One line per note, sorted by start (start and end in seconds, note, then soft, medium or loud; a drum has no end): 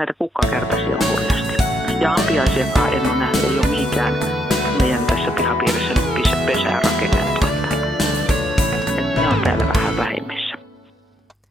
0.42 0.64 A1 medium
0.42 2.72 F#3 medium
0.42 0.69 A3 loud
0.42 0.51 A3 medium
0.42 2.74 A3 medium
0.42 2.74 C#4 medium
0.42 0.70 E4 loud
0.42 2.72 E4 medium
0.42 0.70 F#4 loud
0.42 7.38 F#4 medium
0.42 2.72 A4 medium
0.42 0.70 C#5 loud
0.42 kick loud
0.42 closed hi-hat medium
0.57 muted clean electric guitar stroke soft
0.71 0.93 A1 medium
0.71 0.99 A3 loud
0.71 0.80 B3 medium
0.71 0.99 E4 loud
0.71 0.99 F#4 loud
0.71 0.99 C#5 loud
0.71 closed hi-hat medium
1.00 1.22 A1 medium
1.00 1.28 A3 medium
1.00 1.28 E4 medium
1.00 1.28 F#4 medium
1.00 1.28 C#5 medium
1.00 1.62 C#5 loud
1.00 1.56 C#6 medium
1.00 snare medium
1.00 closed hi-hat medium
1.00 tambourine medium
1.15 closed hi-hat medium
1.29 1.51 A1 medium
1.29 1.57 A3 medium
1.29 1.39 C#4 medium
1.29 1.57 E4 medium
1.29 1.57 F#4 medium
1.29 1.58 C#5 medium
1.29 kick medium
1.29 closed hi-hat medium
1.44 closed hi-hat medium
1.59 1.80 A1 loud
1.59 1.86 A3 medium
1.59 1.86 E4 medium
1.59 1.87 F#4 medium
1.59 1.87 C#5 medium
1.59 2.14 F#5 loud
1.59 2.14 F#6 medium
1.59 muted clean electric guitar stroke soft
1.59 kick loud
1.59 closed hi-hat medium
1.88 2.09 B1 medium
1.88 2.15 A3 medium
1.88 1.97 A3 medium
1.88 2.15 E4 medium
1.88 2.16 F#4 medium
1.88 2.16 C#5 medium
1.88 closed hi-hat medium
2.03 2.11 F#3 medium
2.17 2.38 A1 medium
2.17 2.44 A3 medium
2.17 2.45 E4 medium
2.17 2.45 F#4 medium
2.17 2.45 C#5 loud
2.17 2.78 E5 loud
2.17 2.72 E6 medium
2.17 muted clean electric guitar stroke soft
2.17 snare loud
2.17 closed hi-hat loud
2.17 tambourine medium
2.46 2.67 C#2 medium
2.46 2.55 F#3 medium
2.46 2.73 A3 medium
2.46 2.74 E4 medium
2.46 2.74 F#4 medium
2.46 2.74 C#5 medium
2.46 kick medium
2.46 open hi-hat medium
2.61 2.70 A3 medium
2.75 2.97 D2 loud
2.75 5.06 D3 medium
2.75 5.05 D3 medium
2.75 3.03 A3 medium
2.75 5.07 A3 medium
2.75 7.38 B3 medium
2.75 5.05 B3 medium
2.75 3.03 D4 medium
2.75 2.84 D4 medium
2.75 3.03 F#4 medium
2.75 5.05 F#4 medium
2.75 3.60 A4 medium
2.75 3.03 B4 loud
2.75 3.60 A5 medium
2.75 kick loud
2.75 closed hi-hat medium
2.90 muted clean electric guitar stroke soft
3.04 3.26 D2 loud
3.04 3.31 A3 loud
3.04 3.13 C#4 medium
3.04 3.32 D4 medium
3.04 3.32 F#4 medium
3.04 3.32 B4 loud
3.04 closed hi-hat medium
3.33 3.55 D2 loud
3.33 3.61 A3 medium
3.33 3.61 D4 medium
3.33 3.61 F#4 medium
3.33 3.61 B4 medium
3.33 snare loud
3.33 closed hi-hat medium
3.33 tambourine medium
3.49 closed hi-hat soft
3.62 3.84 D2 medium
3.62 3.90 A3 medium
3.62 3.90 D4 medium
3.62 3.72 D4 medium
3.62 3.90 F#4 medium
3.62 3.90 B4 medium
3.62 3.91 B4 medium
3.62 3.91 B5 medium
3.62 kick medium
3.62 closed hi-hat medium
3.78 closed hi-hat medium
3.92 4.13 D2 loud
3.92 4.19 A3 medium
3.92 4.19 D4 medium
3.92 4.19 F#4 medium
3.92 4.20 A4 medium
3.92 4.76 B4 medium
3.92 4.76 B5 medium
3.92 muted clean electric guitar stroke soft
3.92 closed hi-hat medium
4.07 4.15 B3 medium
4.20 4.42 E2 medium
4.20 4.48 A3 medium
4.20 4.30 A3 medium
4.20 4.48 D4 medium
4.20 4.49 F#4 medium
4.20 4.49 B4 medium
4.20 closed hi-hat medium
4.49 4.71 D2 loud
4.49 4.77 A3 loud
4.49 4.77 D4 medium
4.49 4.77 F#4 medium
4.49 4.78 B4 loud
4.49 muted clean electric guitar stroke soft
4.49 snare loud
4.49 closed hi-hat medium
4.49 tambourine medium
4.65 4.74 A3 medium
4.79 5.01 D2 medium
4.79 5.06 A3 medium
4.79 4.88 B3 medium
4.79 5.07 D4 medium
4.79 5.07 F#4 medium
4.79 5.07 B4 loud
4.79 kick loud
4.79 open hi-hat medium
5.08 5.30 E2 loud
5.08 7.38 E3 medium
5.08 7.40 E3 medium
5.08 5.36 G#3 loud
5.08 7.38 B3 medium
5.08 5.36 E4 loud
5.08 5.17 E4 loud
5.08 5.36 F#4 loud
5.08 7.40 G#4 medium
5.08 7.38 G#4 medium
5.08 5.36 B4 loud
5.08 kick loud
5.08 closed hi-hat medium
5.24 muted clean electric guitar stroke soft
5.37 5.59 E2 medium
5.37 5.65 G#3 loud
5.37 5.46 B3 medium
5.37 5.65 E4 loud
5.37 5.65 F#4 loud
5.37 5.65 B4 loud
5.37 closed hi-hat medium
5.67 5.88 E2 medium
5.67 5.94 G#3 medium
5.67 5.94 E4 medium
5.67 5.94 F#4 medium
5.67 6.13 B4 medium
5.67 5.95 B4 medium
5.67 6.09 B5 medium
5.67 snare loud
5.67 closed hi-hat medium
5.67 tambourine medium
5.96 6.17 E2 medium
5.96 6.23 G#3 medium
5.96 6.05 C#4 medium
5.96 6.23 E4 medium
5.96 6.23 F#4 medium
5.96 6.24 B4 medium
5.96 kick medium
5.96 closed hi-hat medium
6.09 6.27 A4 medium
6.09 6.21 A5 medium
6.25 6.46 E2 loud
6.25 6.52 G#3 medium
6.25 6.52 E4 medium
6.25 6.52 F#4 medium
6.25 6.53 B4 medium
6.25 7.38 E5 loud
6.25 7.38 E6 loud
6.25 muted clean electric guitar stroke soft
6.25 kick loud
6.25 closed hi-hat medium
6.54 6.75 F#2 medium
6.54 6.81 G#3 medium
6.54 6.63 G#3 medium
6.54 6.82 E4 medium
6.54 6.82 F#4 medium
6.54 6.82 B4 medium
6.54 closed hi-hat medium
6.69 6.77 F#3 medium
6.83 7.04 E2 loud
6.83 7.10 G#3 loud
6.83 7.11 E4 medium
6.83 7.11 F#4 medium
6.83 7.11 B4 loud
6.83 muted clean electric guitar stroke soft
6.83 snare loud
6.83 closed hi-hat loud
6.83 tambourine medium
7.12 7.34 C#2 medium
7.12 7.21 F#3 medium
7.12 7.40 G#3 medium
7.12 7.40 E4 medium
7.12 7.40 F#4 medium
7.12 7.40 B4 loud
7.12 kick medium
7.12 open hi-hat medium
7.27 7.36 G#3 medium
7.42 7.63 D2 loud
7.42 8.57 D3 medium
7.42 8.56 F3 medium
7.42 7.69 A3 medium
7.42 7.50 D4 medium
7.42 8.56 D4 medium
7.42 7.69 D4 medium
7.42 8.57 D4 medium
7.42 8.57 F4 medium
7.42 7.69 F4 medium
7.42 8.57 A4 medium
7.42 8.56 B4 medium
7.42 8.25 D5 loud
7.42 7.69 D5 loud
7.42 8.25 D6 medium
7.42 kick loud
7.42 closed hi-hat medium
7.56 muted clean electric guitar stroke soft
7.70 7.92 D2 medium
7.70 7.98 A3 medium
7.70 7.79 C#4 medium
7.70 7.98 D4 medium
7.70 7.98 F4 medium
7.70 7.98 D5 loud
7.70 closed hi-hat medium
8.00 8.21 D2 loud
8.00 8.27 A3 medium
8.00 8.27 D4 medium
8.00 8.27 F4 medium
8.00 8.28 D5 medium
8.00 snare loud
8.00 closed hi-hat medium
8.00 tambourine medium
8.14 closed hi-hat medium
8.29 8.50 D2 medium
8.29 8.56 A3 medium
8.29 8.37 D4 medium
8.29 8.56 D4 medium
8.29 8.56 F4 medium
8.29 9.42 C#5 medium
8.29 8.57 D5 medium
8.29 9.42 C#6 medium
8.29 kick medium
8.29 closed hi-hat medium
8.58 8.79 A1 loud
8.58 9.72 E3 medium
8.58 8.85 A3 medium
8.58 9.74 A3 medium
8.58 9.74 B3 medium
8.58 9.73 C#4 medium
8.58 9.72 C#4 medium
8.58 8.85 C#4 medium
8.58 8.86 E4 medium
8.58 9.72 A4 medium
8.58 8.86 B4 medium
8.58 muted clean electric guitar stroke soft
8.58 kick loud
8.58 closed hi-hat medium
8.73 8.81 B3 medium
8.87 9.08 B1 medium
8.87 9.14 A3 medium
8.87 8.96 A3 medium
8.87 9.14 C#4 medium
8.87 9.15 E4 medium
8.87 9.15 B4 medium
8.87 closed hi-hat medium
9.16 9.37 A1 loud
9.16 9.43 A3 loud
9.16 9.44 C#4 loud
9.16 9.44 E4 loud
9.16 9.44 B4 loud
9.16 muted clean electric guitar stroke soft
9.16 high tom medium
9.31 9.39 A3 medium
9.31 mid tom medium
9.45 9.67 G#1 medium
9.45 9.73 A3 medium
9.45 9.54 B3 medium
9.45 9.73 C#4 medium
9.45 9.73 E4 medium
9.45 9.73 B4 loud
9.45 mid tom loud
9.60 floor tom loud
9.75 10.02 A1 loud
9.75 10.02 A2 medium
9.75 10.02 E3 medium
9.75 9.92 A3 medium
9.75 10.02 A3 medium
9.75 10.02 B3 medium
9.75 10.02 C#4 medium
9.75 10.02 E4 medium
9.75 10.02 A4 medium
9.75 10.02 B4 medium
9.75 10.02 A5 medium
9.75 kick loud
9.75 crash medium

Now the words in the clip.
näitä kukkakärpäsiä on hurjasti. Ja ampiaisiakaan en ole nähnyt, ei ole mihinkään meidän tässä pihapiirissä nyt pesää rakenneltu. Että, että ne on täällä vähän vähemmissä.